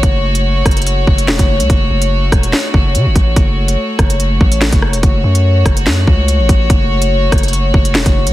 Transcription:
<<
  \new Staff \with { instrumentName = "String section" } { \time 4/4 \key fis \minor \tempo 4 = 144 << { <fis' cis''>1~ | <fis' cis''>1~ | <fis' cis''>1 | <fis' cis''>1~ |
<fis' cis''>1 | } \\ { a1~ | a1~ | a1~ | a1~ |
a1 | } >> }
  \new Staff \with { instrumentName = "808-style bass" } { \clef bass \time 4/4 \key fis \minor fis,,4. fis,,4 fis,,8 e,,16 fis,,8 cis,16 | fis,,8 fis,,4 e,,8 r8 fis,,8 cis16 fis,,16 a,,8 | fis,,4 r8 fis,,4 a,,8. fis,,8 e,,16 | fis,,8 fis,4 fis,,8 fis,8 cis,8. a,,16 a,,8 |
fis,,4. fis,,4 fis,,8 e,,16 fis,,8 cis,16 | }
  \new DrumStaff \with { instrumentName = "Drums" } \drummode { \time 4/4 <hh bd>8. hh16 r8 <hh bd ss>32 hh32 hh32 hh32 hh8 bd16 hh16 <hc sn>16 <hh bd>8 hh16 | <hh bd>8. hh16 r8 <hh bd ss>16 hh16 <hc sn>8 bd8 hh8 <hh bd>8 | <hh bd>8. hh16 r8 <hh bd ss>16 hh16 hh8 bd16 hh16 <hc sn>16 <hh bd>16 ss16 hh16 | <hh bd>8. hh16 r8 <hh bd ss>16 hh16 <hc sn>8 bd8 hh8 <hh bd>8 |
<hh bd>8. hh16 r8 <hh bd ss>32 hh32 hh32 hh32 hh8 bd16 hh16 <hc sn>16 <hh bd>8 hh16 | }
>>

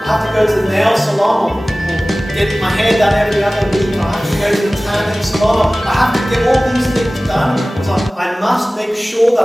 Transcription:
<<
  \new Staff \with { instrumentName = "Glockenspiel" } { \time 4/4 \key d \dorian \tempo 4 = 148 g'''4 r2. | a'''16 a'''8. g'''8 b'''8 b'''8 a'''8 a'''4 | g'''4 r2. | r4 d'''16 c'''8. e'''16 g'''8. a'''8 g'''8 |
g'''4 r2. | }
  \new Staff \with { instrumentName = "Clean electric guitar" } { \time 4/4 \key d \dorian a'8 c''16 b'8 a'16 d''8 c''16 c''8 d''16 b'8 a'16 g'16 | a'8 c''16 b'8 a'16 d''8 b'16 b'8 d''16 b'8 a'16 g'16 | a'8 c''16 b'8 a'16 d''8 b'16 b'8 d''16 b'8 a'16 g'16 | b'8 c''16 b'8 a'16 d''8 b'16 b'8 d''16 c''8 b'16 a'16 |
a'8 c''16 b'8 a'16 d''8 b'16 b'8 d''16 b'8 a'16 g'16 | }
  \new Staff \with { instrumentName = "Clean electric guitar" } { \time 4/4 \key d \dorian << { <g c' e'>8 c'8 e'4 e'8 c'4 e'8 | fis'8 b8 fis'4 d'8 b4 e'8 | c'8 e'4 e'8 c'4 e'8 g'8~ | g'8 g'4 b8 g4 b8 g'8 |
e'8 c'8 e'4 e'8 g16 a16 e'4 | } \\ { d4. g4. a,4 | g,4. d4. g,8 d8~ | d4 g4. a,4 a,8~ | a,4 e4. e,4 a,8 |
d4. g8 c4. e8 | } >> }
  \new Staff \with { instrumentName = "Fingered electric bass" } { \clef bass \time 4/4 \key d \dorian d,16 a,,8. a,,8 g,8 r16 d8 r8. c,8 | g,,16 e,8. g,,16 r16 d,8. b,,16 g,,8 g,,16 g,,16 d,16 r16 | d,16 a,,8. a,,8 g,8 r16 d8 r8. a,,8 | a,,16 fis,8. a,,16 r16 e,8. c,16 a,,8 a,,16 a,,16 e,16 r16 |
d,16 a,,8. a,,8 g,16 r16 c,16 c8 r8. a,,8 | }
  \new DrumStaff \with { instrumentName = "Drums" } \drummode { \time 4/4 r4 r4 r4 r4 | <bd cymr>8 cymr16 bd16 <cymr sn>16 bd16 cymr16 bd16 cymr8 <bd cymr>8 <cymr sn>8 <bd cymr>8 | cymr8 cymr16 bd16 <cymr sn>16 bd16 cymr16 bd16 cymr8 <bd cymr>8 <cymr sn>8 <bd cymr>8 | cymr8 cymr16 bd16 <cymr sn>16 bd16 cymr16 bd16 cymr8 <bd cymr>8 <cymr sn>8 <bd cymr>8 |
<bd cymr>8 cymr16 <bd sn>16 <cymr sn>16 bd16 cymr16 <bd sn>16 tommh8 sn8 toml16 toml16 sn16 bd16 | }
>>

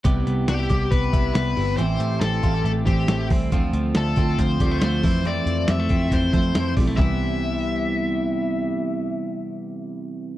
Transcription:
<<
  \new Staff \with { instrumentName = "Lead electric guitar" } { \time 4/4 \key c \major \tempo 4 = 139 r4 g'4 b'4 b'4 | c''4 a'4 a'8 g'4 r8 | r4 a'4 c''4 c''4 | d''4 e''4 c''8 c''4 r8 |
e''1~ | e''1 | }
  \new Staff \with { instrumentName = "Clean electric guitar" } { \time 4/4 \key c \major <b g'>8 b8 d'16 e'16 g'8 b8 e'8 b8 e'8 | <e g'>8 a8 c'8 f'16 g'16 a8 c'8 a8 c'8 | <f c'>8 f8 a8 c'8 f8 g16 a16 f8 e8 | <e c'>8 e8 g16 a16 c'8 e8 a8 e8 g16 a16 |
<g b e'>1~ | <g b e'>1 | }
  \new Staff \with { instrumentName = "Twelve-string acoustic guitar" } { \time 4/4 \key c \major <c g b e'>4 <c g b e'>8 <c g b e'>4 <c g b e'>8 <c g b e'>8 <c g b e'>8 | <a, e g c' e'>4 <e g c' e'>8 <e g c' e'>4 <e g c' e'>8 <e g c' e'>8 <e g c' e'>8 | <d a c' f'>4 <d a c' f'>8 <d a c' f'>4 <d a c' f'>8 <d a c' f'>8 <f a c' e'>8 | <f a c' e'>4 <f a c' e'>8 <f a c' e'>4 <f a c' e'>8 <f a c' e'>8 <f a c' e'>8 |
<c e g c' e' b'>1~ | <c e g c' e' b'>1 | }
  \new Staff \with { instrumentName = "Picked electric bass" } { \clef bass \time 4/4 \key c \major c,8 c,8 c,8 c,8 c,8 c,8 c,8 g,,8 | a,,8 a,,8 a,,8 a,,8 a,,8 a,,8 a,,8 c,8 | d,8 d,8 d,8 d,8 d,8 d,8 d,8 f,8~ | f,8 f,8 f,8 f,8 f,8 f,8 f,8 b,,8 |
c,1~ | c,1 | }
  \new DrumStaff \with { instrumentName = "Drums" } \drummode { \time 4/4 <hh bd>8 hh8 <hh sn>8 <hh bd sn>8 <hh bd>8 <hh bd>8 <hh sn>8 hho8 | hh8 hh8 <hh sn>8 <hh bd>8 hh8 <hh bd>8 <hh sn>8 <hho bd>8 | <hh bd>8 hh8 <hh sn>8 <hh bd sn>8 <hh bd>8 <hh bd>8 <hh sn>8 <hho bd>8 | hh8 hh8 <hh sn>8 <hh bd>8 <hh bd>8 <hh bd>8 <hh sn>8 <hho bd>8 |
<hc bd tomfh>4 r4 r4 r4 | r4 r4 r4 r4 | }
>>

